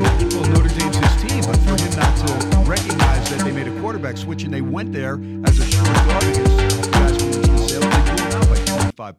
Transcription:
Already playing: G2 G3 D4 E4 A#4 G5
0.06 G2, kick, snare, clap, ride, shaker
0.19 G2 F4, ride, shaker
0.30 F4, open hi-hat, ride
0.44 G2, cross-stick, shaker
0.55 A#2, kick, ride, shaker
0.68 snare, shaker
0.79 G3, open hi-hat, ride
0.93 G2, ride, shaker
1.04 G2, kick, snare, clap, ride, shaker
1.18 shaker
1.29 G2, open hi-hat, ride
1.42 A#2, shaker
1.54 kick, ride, shaker
1.67 G3, snare, shaker
1.78 G2, open hi-hat, ride
1.91 G2, shaker
2.03 kick, snare, clap, ride, shaker
2.16 G2, shaker
2.27 A#2, open hi-hat, ride
2.40 cross-stick, shaker
2.52 G3, kick, ride, shaker
2.65 G2, shaker
2.76 G2, snare, open hi-hat, ride
2.90 cross-stick, ride, shaker
3.01 G2, kick, snare, clap, ride, shaker
3.14 A#2, shaker
3.25 snare, open hi-hat, ride
3.39 G3, shaker
5.47 G2 G3 D4 A#4, kick, crash, ride, shaker
5.60 snare, shaker
5.71 G2, open hi-hat, ride
5.85 A#2 A#3 D4 G4, shaker
5.96 kick, snare, clap, ride, shaker
6.09 G3 A#3 D4 G4, shaker
6.20 G2 A#3 D4 G4, open hi-hat, ride
6.34 G2, shaker
6.45 kick, ride, shaker
6.58 G2 A#3 D4 G4, cross-stick, shaker
6.69 A#2, open hi-hat, ride
6.83 cross-stick, ride, shaker
6.94 G3 F4, kick, snare, clap, ride, shaker
7.08 G2, shaker
7.19 G2, open hi-hat, ride
7.32 shaker
7.44 G2, kick, ride, shaker
7.57 A#2, ride, shaker
7.68 open hi-hat, ride
7.81 G3 A#3 D4 G4, shaker
7.93 G2, kick, snare, clap, ride, shaker
8.06 G2 A#3 D4 G4, ride, shaker
8.18 A#3 D4 G4, open hi-hat, ride
8.31 G2, shaker
8.42 A#2, kick, ride, shaker
8.55 snare, shaker
8.66 G3, open hi-hat, ride
8.79 G2, cross-stick, clap, ride, shaker

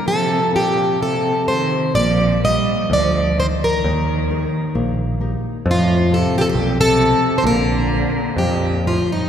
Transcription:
0.06 C3 F3 A4
0.52 A#2 C4 F4 G4 A4
1.00 C3 A4
1.48 D#3 C4 F4 A4 C5
1.95 A#1 F3 A#3 D5
2.42 G3 A#4 C5 D#5 F5
2.90 D2 F3 D5
3.38 D#3 A#4 C5 D5
3.61 D#3 A#4
3.84 D#2 D#3
4.30 D#4 G4 A#4
4.75 A#1 A#3
5.20 D#4 G4 A#4
5.66 F2 F3
5.70 A2 F4
6.11 C3 F4 G4 A4
6.37 A#2 C3 G4
6.41 A4
6.49 A#2 G4
6.54 B1 C4
6.80 C3 A4
6.99 F4 G4
7.38 D#3 C5
7.44 A#1 D3 A#3 A#4
7.92 A#4 C5 D5
8.36 F2 A#2 F3 G4
8.85 A2 F4 A#4 C5 D5
9.10 G2 D#4

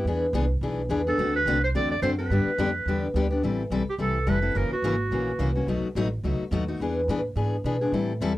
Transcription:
0.05 E2 E3 B3 D4 G#4
0.33 C2 E3 B3 D4 G#4
0.61 B1 E3 B3 D4 G#4
0.89 E2 E3 B3 D4 G#4
1.07 B3 D4 G#4 A4
1.18 D2 D3 A3 C4 F#4 A4
1.36 B4
1.46 C2 D3 A3 C4 F#4 A4
1.64 C5
1.75 E2 D3 A3 C4 F#4 A4 D5
1.92 D5
2.02 F#2 D3 A3 C4 F#4 A4 C5
2.18 C4 F#4 A4 B4
2.30 G2 D3 G3 B3 D4 G4
2.46 muted upright bass stroke
2.58 F2 D3 G3 B3 D4 G4
2.86 E2 D3 G3 B3 D4 G4
3.14 D2 D3 G3 B3 D4 G4
3.31 B3 D4 G4
3.43 A1 E3 G3 C4 E4 A4
3.70 B1 E3 G3 C4 E4 A4
3.87 G4, muted upright bass stroke
3.98 C2 E3 G3 C4 E4 A4
4.27 F1 E3 G3 C4 E4 A4 B4
4.42 C4 E4 A4
4.55 F#1 C#3 E3 A#3 C#4 F#4 A#4
4.70 F#4, muted upright bass stroke
4.82 G#1 C#3 E3 A#3 C#4 F#4
5.11 A#1 C#3 E3 A#3 C#4 F#4
5.39 C2 C#3 E3 A#3 C#4 F#4
5.55 A#3 C#4 F#4
5.67 B1 B2 F#3 A3 D#4 F#4
5.82 muted upright bass stroke
5.95 A1 B2 F#3 A3 D#4 F#4
6.23 C#2 B2 F#3 A3 D#4 F#4
6.40 muted upright bass stroke
6.51 D#2 B2 F#3 A3 D#4 F#4
6.68 A3 D#4 F#4
6.80 E2 E3 B3 D4 G#4
7.08 A2 E3 B3 D4 G#4
7.36 G#2 E3 B3 D4 G#4
7.64 B2 E3 B3 D4 G#4
7.81 B3 D4 G#4
7.92 A2 E3 G3 C4 E4 A4
8.21 E2 E3 G3 C4 E4 A4

